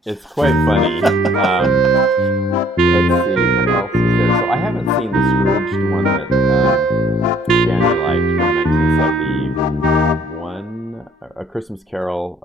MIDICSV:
0, 0, Header, 1, 4, 480
1, 0, Start_track
1, 0, Key_signature, -3, "major"
1, 0, Tempo, 590551
1, 336, Time_signature, 2, 2, 24, 8
1, 4654, Tempo, 585366
1, 10023, End_track
2, 0, Start_track
2, 0, Title_t, "Clarinet"
2, 0, Program_c, 0, 71
2, 348, Note_on_c, 0, 63, 83
2, 587, Note_off_c, 0, 63, 0
2, 606, Note_on_c, 0, 65, 59
2, 808, Note_off_c, 0, 65, 0
2, 823, Note_on_c, 0, 67, 80
2, 1096, Note_on_c, 0, 70, 82
2, 1108, Note_off_c, 0, 67, 0
2, 1294, Note_on_c, 0, 72, 108
2, 1306, Note_off_c, 0, 70, 0
2, 2032, Note_off_c, 0, 72, 0
2, 2263, Note_on_c, 0, 65, 99
2, 2498, Note_off_c, 0, 65, 0
2, 2513, Note_on_c, 0, 72, 74
2, 2715, Note_off_c, 0, 72, 0
2, 2732, Note_on_c, 0, 70, 88
2, 2973, Note_off_c, 0, 70, 0
2, 2979, Note_on_c, 0, 68, 80
2, 3081, Note_off_c, 0, 68, 0
2, 3201, Note_on_c, 0, 65, 81
2, 3918, Note_off_c, 0, 65, 0
2, 4170, Note_on_c, 0, 63, 88
2, 4415, Note_off_c, 0, 63, 0
2, 4429, Note_on_c, 0, 65, 58
2, 4657, Note_on_c, 0, 67, 70
2, 4669, Note_off_c, 0, 65, 0
2, 4917, Note_off_c, 0, 67, 0
2, 4922, Note_on_c, 0, 70, 70
2, 5019, Note_off_c, 0, 70, 0
2, 5139, Note_on_c, 0, 72, 99
2, 5841, Note_off_c, 0, 72, 0
2, 6106, Note_on_c, 0, 65, 105
2, 6220, Note_off_c, 0, 65, 0
2, 6355, Note_on_c, 0, 67, 72
2, 6831, Note_on_c, 0, 65, 85
2, 6844, Note_off_c, 0, 67, 0
2, 7047, Note_off_c, 0, 65, 0
2, 7052, Note_on_c, 0, 63, 82
2, 7767, Note_off_c, 0, 63, 0
2, 8021, Note_on_c, 0, 63, 73
2, 8264, Note_off_c, 0, 63, 0
2, 10023, End_track
3, 0, Start_track
3, 0, Title_t, "Accordion"
3, 0, Program_c, 1, 21
3, 602, Note_on_c, 1, 55, 53
3, 606, Note_on_c, 1, 58, 52
3, 612, Note_on_c, 1, 63, 68
3, 700, Note_off_c, 1, 55, 0
3, 702, Note_off_c, 1, 58, 0
3, 705, Note_off_c, 1, 63, 0
3, 1078, Note_on_c, 1, 55, 39
3, 1083, Note_on_c, 1, 58, 32
3, 1089, Note_on_c, 1, 63, 51
3, 1179, Note_off_c, 1, 55, 0
3, 1181, Note_off_c, 1, 58, 0
3, 1184, Note_off_c, 1, 63, 0
3, 1558, Note_on_c, 1, 55, 59
3, 1569, Note_on_c, 1, 60, 45
3, 1570, Note_on_c, 1, 64, 61
3, 1656, Note_off_c, 1, 55, 0
3, 1662, Note_off_c, 1, 60, 0
3, 1663, Note_off_c, 1, 64, 0
3, 2039, Note_on_c, 1, 60, 50
3, 2040, Note_on_c, 1, 55, 54
3, 2045, Note_on_c, 1, 64, 62
3, 2135, Note_off_c, 1, 60, 0
3, 2136, Note_off_c, 1, 55, 0
3, 2138, Note_off_c, 1, 64, 0
3, 2502, Note_on_c, 1, 56, 59
3, 2508, Note_on_c, 1, 60, 51
3, 2514, Note_on_c, 1, 65, 59
3, 2605, Note_off_c, 1, 56, 0
3, 2607, Note_off_c, 1, 60, 0
3, 2610, Note_off_c, 1, 65, 0
3, 2986, Note_on_c, 1, 56, 44
3, 2991, Note_on_c, 1, 60, 48
3, 2995, Note_on_c, 1, 65, 40
3, 3087, Note_off_c, 1, 56, 0
3, 3089, Note_off_c, 1, 60, 0
3, 3091, Note_off_c, 1, 65, 0
3, 3469, Note_on_c, 1, 58, 48
3, 3478, Note_on_c, 1, 62, 45
3, 3481, Note_on_c, 1, 65, 61
3, 3570, Note_off_c, 1, 58, 0
3, 3574, Note_off_c, 1, 62, 0
3, 3576, Note_off_c, 1, 65, 0
3, 3946, Note_on_c, 1, 58, 53
3, 3955, Note_on_c, 1, 62, 55
3, 3955, Note_on_c, 1, 65, 55
3, 4049, Note_off_c, 1, 58, 0
3, 4054, Note_off_c, 1, 62, 0
3, 4054, Note_off_c, 1, 65, 0
3, 4420, Note_on_c, 1, 55, 56
3, 4428, Note_on_c, 1, 60, 41
3, 4431, Note_on_c, 1, 63, 57
3, 4526, Note_off_c, 1, 55, 0
3, 4530, Note_off_c, 1, 60, 0
3, 4532, Note_off_c, 1, 63, 0
3, 4899, Note_on_c, 1, 55, 37
3, 4907, Note_on_c, 1, 60, 32
3, 4911, Note_on_c, 1, 63, 51
3, 5006, Note_off_c, 1, 55, 0
3, 5010, Note_off_c, 1, 60, 0
3, 5012, Note_off_c, 1, 63, 0
3, 5382, Note_on_c, 1, 57, 60
3, 5391, Note_on_c, 1, 60, 49
3, 5393, Note_on_c, 1, 65, 63
3, 5486, Note_off_c, 1, 57, 0
3, 5491, Note_off_c, 1, 60, 0
3, 5491, Note_off_c, 1, 65, 0
3, 5868, Note_on_c, 1, 57, 58
3, 5875, Note_on_c, 1, 60, 49
3, 5884, Note_on_c, 1, 65, 53
3, 5969, Note_off_c, 1, 57, 0
3, 5972, Note_off_c, 1, 60, 0
3, 5976, Note_off_c, 1, 65, 0
3, 6353, Note_on_c, 1, 58, 52
3, 6357, Note_on_c, 1, 62, 50
3, 6358, Note_on_c, 1, 65, 73
3, 6452, Note_off_c, 1, 58, 0
3, 6454, Note_off_c, 1, 62, 0
3, 6454, Note_off_c, 1, 65, 0
3, 6826, Note_on_c, 1, 58, 39
3, 6827, Note_on_c, 1, 62, 42
3, 6833, Note_on_c, 1, 65, 48
3, 6929, Note_off_c, 1, 58, 0
3, 6930, Note_off_c, 1, 62, 0
3, 6933, Note_off_c, 1, 65, 0
3, 7309, Note_on_c, 1, 58, 54
3, 7315, Note_on_c, 1, 63, 52
3, 7318, Note_on_c, 1, 67, 53
3, 7412, Note_off_c, 1, 58, 0
3, 7416, Note_off_c, 1, 63, 0
3, 7417, Note_off_c, 1, 67, 0
3, 7790, Note_on_c, 1, 58, 46
3, 7792, Note_on_c, 1, 63, 45
3, 7798, Note_on_c, 1, 67, 50
3, 7895, Note_off_c, 1, 58, 0
3, 7896, Note_off_c, 1, 63, 0
3, 7899, Note_off_c, 1, 67, 0
3, 8010, Note_on_c, 1, 58, 60
3, 8010, Note_on_c, 1, 67, 64
3, 8016, Note_on_c, 1, 63, 53
3, 8258, Note_off_c, 1, 58, 0
3, 8258, Note_off_c, 1, 67, 0
3, 8261, Note_off_c, 1, 63, 0
3, 10023, End_track
4, 0, Start_track
4, 0, Title_t, "Tuba"
4, 0, Program_c, 2, 58
4, 331, Note_on_c, 2, 39, 85
4, 647, Note_off_c, 2, 39, 0
4, 817, Note_on_c, 2, 43, 53
4, 1130, Note_off_c, 2, 43, 0
4, 1296, Note_on_c, 2, 36, 81
4, 1607, Note_off_c, 2, 36, 0
4, 1766, Note_on_c, 2, 43, 54
4, 2078, Note_off_c, 2, 43, 0
4, 2251, Note_on_c, 2, 41, 95
4, 2561, Note_off_c, 2, 41, 0
4, 2729, Note_on_c, 2, 35, 65
4, 3041, Note_off_c, 2, 35, 0
4, 3200, Note_on_c, 2, 34, 98
4, 3517, Note_off_c, 2, 34, 0
4, 3688, Note_on_c, 2, 34, 54
4, 4003, Note_off_c, 2, 34, 0
4, 4161, Note_on_c, 2, 36, 85
4, 4477, Note_off_c, 2, 36, 0
4, 4643, Note_on_c, 2, 43, 55
4, 4959, Note_off_c, 2, 43, 0
4, 5124, Note_on_c, 2, 36, 87
4, 5438, Note_off_c, 2, 36, 0
4, 5610, Note_on_c, 2, 33, 68
4, 5923, Note_off_c, 2, 33, 0
4, 6085, Note_on_c, 2, 34, 91
4, 6399, Note_off_c, 2, 34, 0
4, 6569, Note_on_c, 2, 41, 69
4, 6883, Note_off_c, 2, 41, 0
4, 7051, Note_on_c, 2, 39, 94
4, 7367, Note_off_c, 2, 39, 0
4, 7533, Note_on_c, 2, 36, 57
4, 7772, Note_off_c, 2, 36, 0
4, 7792, Note_on_c, 2, 38, 60
4, 7995, Note_off_c, 2, 38, 0
4, 8018, Note_on_c, 2, 39, 83
4, 8263, Note_off_c, 2, 39, 0
4, 10023, End_track
0, 0, End_of_file